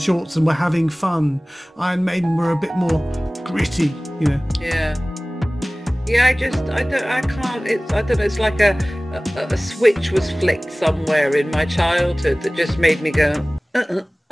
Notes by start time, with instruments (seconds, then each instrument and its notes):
Already playing: felt piano C#4 D#4 F#4 A#4 D#5
2.23 felt piano G#5
2.44 felt piano A#5
2.69 felt piano F#5
2.87 fm bass F1, analog synth pad F3 B3 D#4 G#4, felt piano B3 D#4 F4, kick, closed hi-hat
2.92 felt piano G#4 D#5
3.14 closed hi-hat
3.35 closed hi-hat
3.59 fm bass A#1, kick, closed hi-hat
3.80 snare, closed hi-hat
4.05 closed hi-hat
4.26 fm bass G#1, kick, closed hi-hat
4.50 kick, closed hi-hat
4.71 fm bass F1, closed hi-hat
4.95 closed hi-hat
5.17 closed hi-hat
5.42 fm bass A#1, kick
5.62 snare, closed hi-hat
5.86 fm bass B1, kick, closed hi-hat
6.07 fm bass D2, closed hi-hat
6.51 fm bass D#2, analog synth pad D#3 A#3 C#4 F#4, felt piano C#4 D#4 F#4, kick, closed hi-hat
6.55 felt piano A#4 D#5
6.78 closed hi-hat
6.99 closed hi-hat
7.23 fm bass C#2, kick, closed hi-hat
7.43 snare, closed hi-hat
7.69 closed hi-hat
7.89 fm bass C#2, kick, closed hi-hat
8.14 kick, closed hi-hat
8.35 closed hi-hat
8.59 closed hi-hat
8.80 fm bass D#2, kick, closed hi-hat
9.25 fm bass F#2, snare, closed hi-hat
9.50 fm bass F#2, kick, closed hi-hat
9.71 open hi-hat
9.96 fm bass E2
10.14 fm bass F2, analog synth pad F3 B3 D#4 G#4, felt piano B3 D#4 F4, kick, closed hi-hat
10.19 felt piano G#4 D#5
10.41 closed hi-hat
10.63 closed hi-hat
10.87 fm bass F#2, kick, closed hi-hat
11.07 snare, closed hi-hat
11.32 closed hi-hat
11.53 fm bass F2, kick, closed hi-hat
11.77 kick, closed hi-hat
11.98 fm bass C#2, closed hi-hat
12.22 closed hi-hat
12.44 closed hi-hat
12.69 fm bass D#2, kick
12.89 snare, closed hi-hat
13.14 fm bass F2, kick, closed hi-hat
13.34 fm bass D2, closed hi-hat